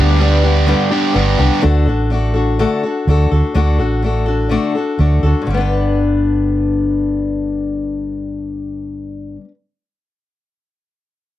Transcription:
Already playing: D2 G2 D3 G3 B3 D4 G4
0.18 G3 B3 D4 G4
0.43 G3 B3 D4 G4
0.67 G2 D3 G3 B3 D4 G4
0.90 G3 B3 D4 G4
1.14 G1 G2 D3 G3 B3 D4 G4
1.38 C2 G3 B3 D4 G4
1.61 D2 D3 A3 D4 F#4 A4
1.86 A1 D4 F#4 A4
2.10 A3 D4 F#4 A4
2.34 D4 F#4 A4
2.59 D3 A3 D4 F#4 A4
2.83 D4 F#4 A4
3.07 D2 A3 D4 F#4 A4
3.31 D2 D4 F#4 A4
3.54 D2 D3 A3 D4 F#4 A4
3.78 A1 D4 F#4 A4
4.02 A3 D4 F#4 A4
4.26 D4 F#4 A4
4.49 D3 A3 D4 F#4 A4
4.75 D4 F#4 A4
4.99 D2 A3 D4 F#4 A4
5.23 D2 D4 F#4 A4
5.42 G2
5.47 G1 D3 G3
5.54 B3 D4
5.60 B4

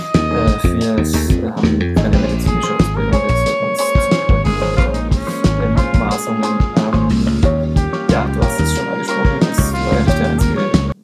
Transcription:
Already playing: D#5
0.14 D#2, muted hollow-body jazz guitar stroke, snare, closed hi-hat
0.31 A3 D#4 G#4
0.47 muted hollow-body jazz guitar stroke, kick, closed hi-hat
0.64 F2, muted hollow-body jazz guitar stroke, kick
0.81 muted hollow-body jazz guitar stroke, closed hi-hat
0.97 D#2
1.13 D#2 A3 D#4 G#4, closed hi-hat
1.30 F2, muted hollow-body jazz guitar stroke, kick, snare
1.47 muted hollow-body jazz guitar stroke
1.63 D#2, muted hollow-body jazz guitar stroke, snare
1.80 F2
1.96 G#1 A3 D#4 G#4, snare
2.13 A#1 G#3 A#3 C#4 F4 G#4 C5, kick, crash
2.29 closed hi-hat
2.46 G#4, muted hollow-body jazz guitar stroke, kick, closed hi-hat
2.63 C#4 G#4 C5, snare
2.79 G#1, muted hollow-body jazz guitar stroke, snare, closed hi-hat
2.96 A#4, muted hollow-body jazz guitar stroke
3.12 C#4 G#4 C5 C#5, kick, closed hi-hat
3.29 A#1, muted hollow-body jazz guitar stroke, closed hi-hat
3.46 muted hollow-body jazz guitar stroke, closed hi-hat
3.63 muted hollow-body jazz guitar stroke
3.77 C#4 G#4 C#5, closed hi-hat
3.81 C5
3.95 C#4 G#4 C5, kick, snare
4.11 C#4 G#4 C5, snare, closed hi-hat
4.29 G#1, kick
4.44 G1 G#4, muted hollow-body jazz guitar stroke, open hi-hat
4.62 G#1 C#4 G#4 C5, snare
4.77 A#1 C#4 F4 G#4 C5, kick, closed hi-hat
4.93 D#4, closed hi-hat
5.10 C#4, muted hollow-body jazz guitar stroke, kick, closed hi-hat
5.27 C#4 G#4 C5, snare
5.44 G#1, snare, closed hi-hat
5.60 muted hollow-body jazz guitar stroke
5.76 C#4 F4 G#4 C5, kick, closed hi-hat
5.94 A#1, muted hollow-body jazz guitar stroke, kick, closed hi-hat
6.10 G#4, muted hollow-body jazz guitar stroke, closed hi-hat
6.27 muted hollow-body jazz guitar stroke
6.43 C#4 G#4 C5, closed hi-hat
6.60 muted hollow-body jazz guitar stroke, kick, snare
6.77 muted hollow-body jazz guitar stroke, snare, closed hi-hat
6.93 G#1 C#4 G#4 C5, snare
7.10 C2, muted hollow-body jazz guitar stroke, open hi-hat
7.27 C#2, muted hollow-body jazz guitar stroke
7.43 D#2 G3 A#3 F4 G4 C#5, kick, closed hi-hat
7.76 G4, muted hollow-body jazz guitar stroke, kick, closed hi-hat
7.93 F4 G4 C#5, snare
8.09 C#2 F4, muted hollow-body jazz guitar stroke, snare, closed hi-hat
8.25 G4, muted hollow-body jazz guitar stroke
8.41 F4 G4 A#4 C#5, kick, closed hi-hat
8.58 D#2, closed hi-hat
8.76 muted hollow-body jazz guitar stroke, closed hi-hat
8.93 muted hollow-body jazz guitar stroke
9.08 F4 G4 A#4 C#5, closed hi-hat
9.25 F4 G4 C#5, kick, snare
9.41 D#4, muted hollow-body jazz guitar stroke, snare, closed hi-hat
9.58 C#2 F4 G4 C#5, kick
9.72 C2 F4, muted hollow-body jazz guitar stroke, open hi-hat
9.92 C#2, muted hollow-body jazz guitar stroke, snare
10.06 D#2 F4 G4 C#5, kick, closed hi-hat
10.24 closed hi-hat
10.39 A#4, muted hollow-body jazz guitar stroke, kick, closed hi-hat
10.55 F4 G4 C#5, snare
10.74 C#2, muted hollow-body jazz guitar stroke, snare, closed hi-hat
10.89 C#5

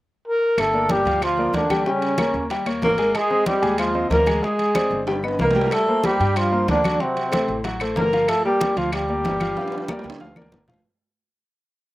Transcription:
0.28 A#4
0.57 G1 A3 A4, high bongo, high conga, high timbale, claves
0.73 A#3 A#4 D5, high conga
0.89 G3 G4, high bongo, high conga, high timbale, low timbale
1.05 D2 F3 F4 F5, high conga, high timbale
1.22 F3 F4, high bongo, high conga, high timbale, claves
1.37 A#3 A#4 D5, high conga
1.53 D#2 D3 D4, high bongo, low bongo, high conga, high timbale, low timbale
1.70 G3 G4 G5, high conga, high timbale, claves
1.86 C#3 G3 C#4 G4 G5, high bongo, high conga
2.02 high bongo, high conga, high timbale
2.18 A#3 A#4 C#5, high bongo, high conga, high timbale, low timbale, claves
2.34 D#2, high bongo, high conga
2.50 G3 G4 G5, high bongo, high conga, high timbale
2.66 A#3 A#4 C#5, high conga, high timbale, claves
2.82 G#1 A#3 A#4, high bongo, low bongo, high conga, low timbale
2.98 G#3 G#4 G#5, high bongo, high conga, high timbale
3.15 G#3 G#4, high bongo, high conga, high timbale, claves
3.31 C4 C5 D#5, high conga
3.46 G3 G4, high bongo, high conga, high timbale, low timbale
3.62 D#2 G#3 G#4 G#5, high conga, high timbale
3.78 F3 F4, high bongo, high conga, high timbale, claves
3.94 C4 C5 D#5, high conga
4.10 D2 A#3 A#4, high bongo, low bongo, high conga, high timbale, low timbale
4.26 G#3 G#4 G#5, high conga, high timbale, claves
4.42 G#3 G#4 G#5, high bongo, high conga
4.59 high bongo, high conga, high timbale
4.75 C4 C5 D5, high bongo, high conga, high timbale, low timbale, claves
4.90 G1, high bongo, high conga
5.07 G3 G4 G5, high bongo, high conga, high timbale
5.23 B3 B4 D#5, high conga, claves
5.28 high timbale
5.39 C2 A#3 A#4, high bongo, low bongo, high conga
5.51 low timbale
5.56 G3 G4 G5, high bongo, high conga
5.61 low timbale
5.71 A3 A4, high bongo, high conga, high timbale, claves
5.87 A#3 A#4 C5, high conga
6.04 G3 G4, high bongo, high conga, high timbale, low timbale
6.20 G2 G3 G4 G5, high conga, high timbale
6.36 F3 F4, high bongo, high conga, high timbale, claves
6.52 A#3 A#4 C5, high conga
6.68 D2 D3 D4, high bongo, low bongo, high conga, high timbale, low timbale
6.84 F#3 F#4 F#5, high conga, high timbale, claves
7.00 C3 F#3 C4 F#4 F#5, high bongo, high conga
7.16 high bongo, high conga, high timbale
7.32 A3 A4 C5, high bongo, high conga, high timbale, low timbale, claves
7.48 A1, high bongo, high conga
7.64 F#3 F#4 F#5, high bongo, high conga, high timbale
7.80 A3 A4 C5, high conga, high timbale, claves
7.96 G1 A#3 A#4, high bongo, low bongo, high conga, low timbale
8.13 F3 F4 F5, high bongo, high conga, high timbale
8.28 A3 A4, high bongo, high conga, high timbale, claves
8.45 G3 A#3 G4 A#4 D5, high conga
8.61 high bongo, high conga, high timbale, low timbale
8.77 D2 F3 F4 F5, high conga, high timbale
8.92 G3 G4, high bongo, high conga, high timbale, claves
9.09 A#3 A#4 D5, high conga
9.24 G1, high bongo, low bongo, high conga, high timbale, low timbale
9.40 F3 F4 F5, high conga, high timbale, claves
9.57 F3 F4 F5, high bongo, high conga, high timbale
9.68 high timbale
9.72 high bongo, high conga
9.78 high timbale
9.88 A#3 A#4 D5, high bongo, high conga, claves
9.99 low timbale
10.04 D2, high conga
10.10 high timbale
10.20 F3 F4 F5, low bongo, high conga, low timbale
10.36 A#3 A#4 D5, low bongo, high conga, claves
10.42 low timbale
10.52 G1, low bongo, high conga, low timbale
10.68 F3 F4 F5, low bongo, low conga
10.74 low timbale

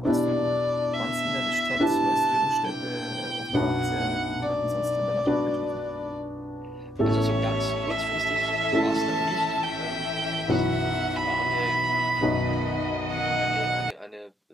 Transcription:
0.05 E2 B2 D4 E4 G4 B4 D5
0.93 E5
1.79 D4 E4 G4 B4 A5
2.67 G5
3.53 B1 F#2 B3 D4 F#4 B4 F#5
4.42 D5
5.26 B3 D4 F#4 B4
6.99 A1 E2 E3 A3 C#4 E4 A4 C#5 E5
7.90 E5
8.73 A3 C#4 E4 A4
8.77 A5
9.63 G5
10.48 B1 F#2 B3 E4 F#4 B4 F#5
11.16 B5
12.21 B1 F#2 D#3 B3 D#4 F#4 B4 D#5
13.11 F#5

